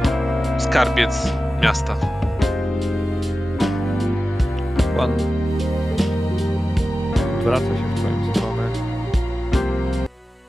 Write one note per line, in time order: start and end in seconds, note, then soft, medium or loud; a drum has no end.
0.00 2.36 A#3 medium
0.00 2.37 C#4 medium
0.00 2.38 A#4 medium
0.04 1.19 C2 medium
0.04 1.19 C3 medium
0.04 1.99 G3 medium
0.04 1.99 A#3 medium
0.04 2.38 E4 medium
0.04 2.03 E4 medium
0.04 2.38 A#4 medium
0.04 2.39 C5 medium
0.04 2.40 E5 medium
0.04 kick loud
0.04 closed hi-hat medium
0.44 closed hi-hat soft
0.84 closed hi-hat medium
1.23 1.98 C#2 medium
1.23 snare soft
1.62 1.99 A#5 medium
1.62 high tom medium
2.02 2.39 G1 medium
2.02 2.39 G#5 medium
2.02 mid tom medium
2.22 floor tom medium
2.39 3.56 F1 medium
2.39 3.59 G#3 medium
2.39 3.57 G#3 soft
2.39 3.60 C4 medium
2.39 3.60 D#4 medium
2.39 3.57 D#4 medium
2.39 3.59 F4 medium
2.39 3.56 G4 soft
2.39 3.59 C5 medium
2.39 3.61 C5 medium
2.39 3.59 D#5 medium
2.39 3.59 F5 medium
2.39 kick medium
2.39 closed hi-hat medium
2.81 closed hi-hat soft
3.22 closed hi-hat soft
3.54 3.61 C#4 medium
3.59 4.35 G1 medium
3.59 4.75 G2 medium
3.59 4.13 F3 soft
3.59 4.78 G3 medium
3.59 4.13 A3 soft
3.59 4.78 B3 soft
3.59 4.13 B3 medium
3.59 4.79 D4 soft
3.59 4.02 D4 medium
3.59 4.79 F4 soft
3.59 4.78 B4 medium
3.59 4.80 B4 medium
3.59 4.78 D5 medium
3.59 4.78 F5 medium
3.59 4.78 G5 medium
3.59 snare medium
3.59 closed hi-hat medium
4.00 4.39 F4 medium
4.00 closed hi-hat soft
4.40 4.76 C2 medium
4.40 4.81 F4 medium
4.40 kick medium
4.40 closed hi-hat soft
4.76 5.94 D#2 medium
4.76 5.93 D#3 medium
4.76 7.11 A#3 medium
4.76 7.11 C4 medium
4.76 7.12 D#4 soft
4.76 7.13 G4 medium
4.76 7.14 C5 medium
4.76 7.14 D#5 medium
4.76 9.50 G5 medium
4.76 10.06 A#5 medium
4.76 kick loud
4.76 closed hi-hat medium
4.80 7.13 D#3 soft
4.80 7.13 G3 soft
4.80 7.14 A#3 medium
4.80 5.21 A#4 medium
4.80 7.13 C5 medium
5.19 5.60 G4 medium
5.19 closed hi-hat soft
5.59 5.93 C5 medium
5.59 closed hi-hat soft
5.91 5.98 A4 medium
5.98 6.73 F2 medium
5.98 6.29 A#4 medium
5.98 snare medium
5.98 closed hi-hat medium
6.31 6.38 F#4 medium
6.38 6.57 G4 medium
6.38 closed hi-hat soft
6.77 7.13 F1 medium
6.77 7.19 A#4 medium
6.77 kick medium
6.77 closed hi-hat soft
7.13 8.35 G1 medium
7.13 8.31 G2 medium
7.13 9.48 A#3 medium
7.13 9.49 C#4 medium
7.13 9.49 F4 medium
7.13 9.51 C#5 medium
7.13 10.06 F5 medium
7.13 kick loud
7.13 closed hi-hat medium
7.17 8.32 C#3 medium
7.17 8.32 F3 soft
7.17 8.32 A#3 medium
7.17 7.59 F4 medium
7.17 9.50 G4 medium
7.17 9.51 C#5 medium
7.56 7.76 G4 medium
7.56 closed hi-hat soft
7.96 8.30 F4 medium
7.96 closed hi-hat soft
8.28 8.35 A#4 medium
8.34 9.10 A#1 medium
8.34 8.76 G4 medium
8.34 snare medium
8.34 closed hi-hat medium
8.74 9.05 D#4 medium
8.74 closed hi-hat soft
9.07 9.14 G4 soft
9.14 9.53 A#1 medium
9.14 9.55 F4 medium
9.14 kick medium
9.14 closed hi-hat soft
9.52 10.06 C2 medium
9.52 10.06 C3 medium
9.52 10.06 F3 soft
9.52 10.06 G3 soft
9.52 10.06 A#3 medium
9.52 10.06 C4 medium
9.52 10.06 F4 medium
9.52 10.06 G4 medium
9.52 10.06 C5 medium
9.52 10.06 G5 medium
9.52 kick loud
9.52 closed hi-hat medium
9.93 closed hi-hat soft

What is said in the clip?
skarbiec miasta. Kapłan odwraca się w twoją stronę.